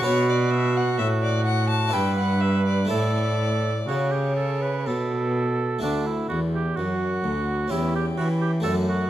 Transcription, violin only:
0.05 0.31 C#5 loud
0.29 0.52 D5 medium
0.51 0.78 E5 medium
0.76 0.98 F#5 medium
0.98 1.06 E5 medium
1.23 1.45 D5 medium
1.46 1.69 F#5 loud
1.70 1.95 A5 medium
1.93 2.17 G5 medium
2.18 2.42 F#5 medium
2.40 2.65 E5 medium
2.65 2.90 D5 medium
2.90 3.89 D5 medium
3.88 5.35 C#5 medium
6.78 7.73 F#5 medium
7.72 8.66 G5 medium
8.65 9.09 F#5 medium

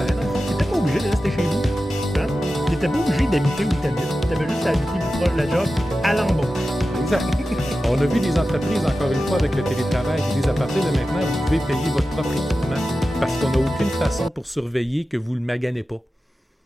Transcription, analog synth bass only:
0.09 0.19 G1 loud
0.22 0.32 G1 medium
0.35 0.45 G1 medium
0.47 0.58 G1 medium
0.60 0.70 G1 loud
0.73 0.84 G1 medium
0.86 0.96 D2 medium
0.99 1.09 G1 medium
1.13 1.23 G1 loud
1.25 1.35 G1 medium
1.38 1.48 G1 medium
1.51 1.61 G1 medium
1.64 1.74 G1 loud
1.77 1.87 G1 medium
1.90 2.00 G1 loud
2.03 2.13 G1 medium
2.15 2.26 D2 loud
2.29 2.39 D2 medium
2.41 2.52 D2 loud
2.54 2.65 D2 medium
2.67 2.77 D2 loud
2.80 2.90 D2 medium
2.93 3.03 A1 medium
3.06 3.16 D2 medium
3.19 3.29 D2 loud
3.32 3.42 D2 medium
3.45 3.55 D2 medium
3.58 3.68 D2 medium
3.71 3.81 D2 loud
3.84 3.94 D2 medium
3.97 4.07 D2 loud
4.10 4.20 D2 medium
4.23 4.33 E2 loud
4.35 4.46 E2 medium
4.48 4.59 E2 medium
4.61 4.71 E2 medium
4.74 4.84 E2 loud
4.87 4.97 E2 medium
5.00 5.10 B1 medium
5.13 5.23 E2 medium
5.26 5.36 E2 loud
5.39 5.49 E2 medium
5.52 5.62 E2 loud
5.65 5.75 E2 medium
5.77 5.87 E1 loud
5.91 6.01 B1 medium
6.04 6.14 E2 medium
6.17 6.27 E2 medium
6.29 6.39 B1 loud
6.42 6.53 B1 medium
6.55 6.65 B1 loud
6.68 6.78 B1 medium
6.81 6.91 B1 loud
6.94 7.04 B1 medium
7.07 7.17 F#1 loud
7.20 7.30 B1 medium
7.33 7.43 B1 loud
7.46 7.56 B1 medium
7.59 7.69 B1 medium
7.72 7.82 B1 medium
7.84 7.95 B1 loud
7.98 8.08 B1 medium
8.11 8.21 B1 loud
8.24 8.34 B1 medium
8.36 8.46 G1 loud
8.49 8.59 G1 medium
8.62 8.72 G1 medium
8.75 8.85 G1 medium
8.88 8.98 G1 loud
9.01 9.11 G1 medium
9.14 9.24 D2 medium
9.27 9.37 G1 medium
9.40 9.50 G1 loud
9.53 9.63 G1 medium
9.66 9.76 G1 loud
9.79 9.89 G1 medium
9.92 10.02 G1 loud
10.05 10.15 G1 medium
10.17 10.28 G1 loud
10.30 10.40 G1 medium
10.44 10.54 D2 loud
10.56 10.66 D2 medium
10.69 10.79 D2 loud
10.82 10.92 D2 medium
10.95 11.05 D2 loud
11.08 11.18 D2 medium
11.21 11.31 A1 medium
11.34 11.44 D2 medium
11.47 11.57 D2 loud
11.60 11.70 D2 medium
11.73 11.83 D2 medium
11.86 11.96 D2 medium
11.98 12.08 D2 loud
12.11 12.21 D2 medium
12.24 12.34 D2 loud
12.37 12.47 D2 medium
12.51 12.60 E2 loud
12.63 12.73 E2 medium
12.76 12.86 E2 loud
12.89 12.99 E2 medium
13.03 13.12 E2 loud
13.15 13.25 E2 medium
13.28 13.38 B1 medium
13.41 13.51 E2 medium
13.54 13.64 E2 loud
13.67 13.77 E2 medium
13.80 13.90 E2 medium
13.93 14.03 E2 medium
14.05 14.15 E1 loud
14.18 14.28 B1 medium

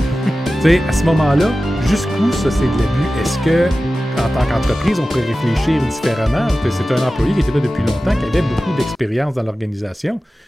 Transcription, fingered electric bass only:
0.00 0.10 C2 loud
0.11 0.43 C3 medium
0.46 0.89 D2 medium
0.94 1.14 G1 medium
1.16 1.37 G1 medium
1.40 1.71 G1 medium
1.75 1.86 B1 medium
1.99 2.30 G2 loud
2.33 2.75 E1 loud
2.79 3.00 C2 medium
3.03 3.24 C2 medium
3.25 3.57 C2 medium
3.61 3.71 E2 medium
3.84 4.15 C3 loud
4.19 4.61 C2 loud
4.64 4.88 D2 medium
4.88 4.98 C3 medium
5.10 5.21 D2 medium
5.33 5.54 D3 medium
5.56 5.67 D2 loud
5.69 5.90 D2 medium
6.39 6.49 D3 medium
6.62 6.83 F#2 loud
7.19 7.40 D3 medium
7.55 7.65 D3 medium
7.78 7.88 F#2 loud
7.89 7.99 C2 loud
8.02 8.22 B1 medium
8.34 8.58 A1 medium
8.58 8.68 F#2 medium
8.80 8.90 A1 medium

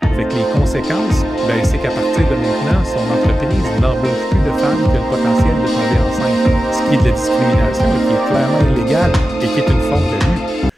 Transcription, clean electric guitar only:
0.02 0.50 D#4 medium
0.02 0.51 F4 medium
0.02 0.51 A4 loud
0.98 muted clean electric guitar stroke medium
1.10 1.25 D#4 medium
1.10 1.25 F4 medium
1.10 1.26 A4 medium
1.36 muted clean electric guitar stroke soft
1.51 1.64 D#4 medium
1.51 1.64 F4 medium
1.51 1.65 A4 medium
1.78 muted clean electric guitar stroke soft
1.90 muted clean electric guitar stroke soft
2.16 2.64 D#4 medium
2.16 2.65 F4 medium
2.16 2.65 G4 loud
3.11 muted clean electric guitar stroke medium
3.23 3.39 D#4 medium
3.23 3.39 F4 medium
3.23 3.40 A4 medium
3.50 muted clean electric guitar stroke soft
3.65 3.78 D#4 medium
3.65 3.78 F4 medium
3.65 3.79 A4 medium
3.92 muted clean electric guitar stroke soft
4.04 4.91 C4 medium
4.04 4.91 D#4 medium
4.04 4.92 A#4 medium
5.26 muted clean electric guitar stroke medium
5.38 5.53 C4 medium
5.38 5.54 D#4 medium
5.38 5.54 A#4 medium
5.65 muted clean electric guitar stroke soft
5.79 5.92 C4 medium
5.79 5.93 D#4 medium
5.79 5.93 A#4 loud
6.07 muted clean electric guitar stroke soft
6.19 muted clean electric guitar stroke soft
6.45 6.93 C4 loud
6.45 6.94 D#4 medium
6.45 6.94 A#4 loud
7.40 muted clean electric guitar stroke medium
7.52 7.68 C4 medium
7.52 7.68 D#4 medium
7.52 7.69 A#4 medium
7.79 8.05 G5 medium
7.79 muted clean electric guitar stroke soft
7.94 8.06 C4 medium
7.94 8.07 D#4 medium
7.94 8.07 A#4 medium
8.07 8.57 C5 medium
8.21 muted clean electric guitar stroke soft
8.33 muted clean electric guitar stroke soft
8.60 8.81 D#4 loud
8.60 8.81 F4 medium
8.60 8.82 A4 loud
9.01 9.21 D#4 medium
9.01 9.22 F4 medium
9.01 9.22 C5 medium
9.41 muted clean electric guitar stroke soft
9.55 muted clean electric guitar stroke medium
9.67 10.15 D#4 medium
9.67 10.15 F4 medium
9.67 10.16 A4 medium
10.62 muted clean electric guitar stroke soft

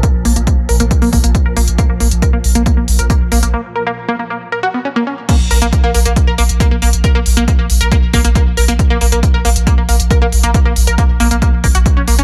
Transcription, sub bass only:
0.14 0.24 A#1 medium
0.25 0.35 A#1 loud
0.36 0.47 A#1 medium
0.58 0.68 A#1 medium
0.69 0.79 A#1 loud
0.80 0.91 A#1 medium
1.02 1.12 A#1 medium
1.13 1.23 A#1 loud
1.24 1.34 A#1 medium
1.46 1.56 A#1 medium
1.56 1.67 A#1 loud
1.67 1.78 A#1 medium
1.89 2.00 A#1 medium
2.00 2.11 A#1 loud
2.11 2.22 A#1 medium
2.33 2.43 A#1 medium
2.44 2.54 A#1 loud
2.55 2.66 A#1 medium
2.77 2.87 A#1 medium
2.88 2.98 A#1 loud
2.99 3.10 A#1 medium
3.21 3.31 A#1 medium
3.32 3.42 A#1 loud
3.43 3.53 A#1 medium
5.40 5.50 A#1 medium
5.51 5.61 A#1 loud
5.62 5.72 A#1 medium
5.83 5.94 A#1 medium
5.94 6.05 A#1 loud
6.05 6.16 A#1 medium
6.27 6.38 A#1 medium
6.38 6.49 A#1 loud
6.49 6.60 A#1 medium
6.71 6.81 A#1 medium
6.82 6.92 A#1 loud
6.93 7.04 A#1 medium
7.15 7.25 A#1 medium
7.26 7.36 A#1 loud
7.37 7.48 A#1 medium
7.59 7.69 A#1 medium
7.70 7.80 A#1 loud
7.81 7.91 A#1 medium
8.03 8.13 A#1 medium
8.13 8.24 A#1 loud
8.24 8.35 A#1 medium
8.46 8.57 A#1 medium
8.57 8.68 A#1 loud
8.68 8.79 A#1 medium
8.90 9.00 A#1 medium
9.01 9.11 A#1 loud
9.12 9.23 A#1 medium
9.34 9.44 A#1 medium
9.45 9.55 A#1 loud
9.56 9.66 A#1 medium
9.78 9.88 A#1 medium
9.89 9.99 A#1 loud
10.00 10.10 A#1 medium
10.22 10.32 A#1 medium
10.32 10.43 A#1 loud
10.43 10.54 A#1 medium
10.65 10.76 A#1 medium
10.76 10.87 A#1 loud
10.87 10.98 A#1 medium
11.09 11.19 A#1 medium
11.20 11.30 A#1 loud
11.31 11.42 A#1 medium
11.53 11.63 A#1 medium
11.64 11.74 A#1 loud
11.75 11.85 A#1 medium
11.97 12.07 A#1 medium
12.08 12.18 A#1 loud
12.19 12.24 A#1 medium

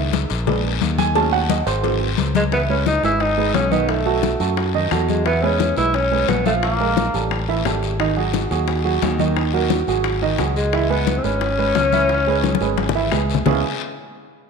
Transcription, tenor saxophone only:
2.36 2.44 G#3 medium
2.53 2.60 B3 medium
2.70 2.86 C#4 medium
2.87 3.03 D#4 loud
3.04 3.23 E4 medium
3.21 3.54 D#4 loud
3.55 3.74 C#4 medium
3.72 3.91 B3 medium
3.89 4.58 A3 medium
5.09 5.25 G#3 medium
5.26 5.44 B3 loud
5.42 5.77 C#4 medium
5.77 5.96 E4 loud
5.95 6.30 C#4 loud
6.29 6.45 B3 medium
6.46 6.54 A3 medium
6.63 7.27 A#3 medium
10.57 10.92 G#3 medium
10.90 11.19 B3 loud
11.18 11.25 C4 medium
11.24 13.12 C#4 loud

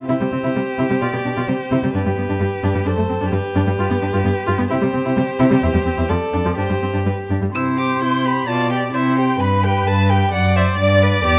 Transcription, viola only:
0.09 0.14 E4 medium
0.21 0.25 G3 soft
0.32 0.37 C4 soft
0.44 0.48 E4 soft
0.56 0.60 G3 soft
0.78 0.83 E4 soft
0.90 0.94 G3 soft
1.01 1.06 F4 medium
1.13 1.18 B3 soft
1.25 1.29 D4 soft
1.36 1.41 F4 soft
1.48 1.53 G3 soft
1.72 1.76 E4 soft
1.83 1.88 G3 soft
1.94 1.99 D4 medium
2.06 2.10 G3 soft
2.18 2.22 B3 soft
2.29 2.34 D4 soft
2.40 2.45 G3 soft
2.63 2.68 D4 medium
2.75 2.79 G3 medium
2.86 2.90 D4 medium
2.97 3.02 A3 soft
3.09 3.14 C4 soft
3.21 3.25 D4 medium
3.32 3.36 G3 soft
3.55 3.60 D4 medium
3.67 3.72 G3 soft
3.79 3.83 F4 medium
3.90 3.95 B3 soft
4.02 4.06 D4 soft
4.13 4.18 F4 soft
4.24 4.29 B3 soft
4.47 4.52 F4 medium
4.58 4.63 B3 medium
4.70 4.75 E4 medium
4.81 4.86 G3 soft
4.93 4.98 C4 soft
5.05 5.09 E4 medium
5.16 5.21 G3 soft
5.39 5.44 E4 medium
5.50 5.55 G3 medium
5.63 5.67 E4 medium
5.74 5.79 G3 soft
5.85 5.90 C4 soft
5.97 6.02 E4 medium
6.09 6.14 F3 soft
6.33 6.38 D4 soft
6.45 6.50 F3 soft
6.57 6.62 D4 medium
6.70 6.74 G3 soft
6.82 6.87 C4 soft
6.93 6.98 D4 soft
7.06 7.11 G3 soft
7.30 7.35 D4 soft
7.42 7.47 G3 soft
7.53 8.43 C5 medium
8.48 8.95 D5 soft
8.94 9.40 C5 soft
9.40 10.31 B4 medium
10.33 11.38 D5 medium

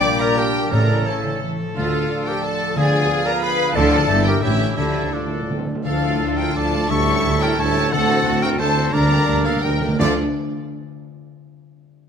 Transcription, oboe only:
0.00 0.20 D5 loud
0.21 0.28 A#4 loud
0.38 0.70 G4 medium
0.71 1.08 A#4 loud
1.07 1.42 A4 medium
1.77 2.29 F4 loud
2.28 2.43 G4 medium
2.44 2.79 A4 loud
2.77 3.27 G#4 loud
3.26 3.44 A#4 loud
3.42 3.75 B4 loud
3.76 4.25 A4 loud
4.27 4.35 G4 medium
4.44 4.77 E4 medium
4.77 5.15 E4 loud
5.14 5.50 D4 medium
5.85 6.39 A4 loud
6.38 6.55 A#4 medium
6.56 6.92 D5 loud
6.91 7.44 E5 loud
7.43 7.59 A#4 loud
7.59 7.94 C#5 loud
7.93 8.44 A4 loud
8.43 8.59 A#4 loud
8.59 8.95 C5 loud
8.94 9.47 D5 loud
9.46 9.63 A4 loud
9.64 9.99 A#4 medium
9.99 10.14 D5 loud

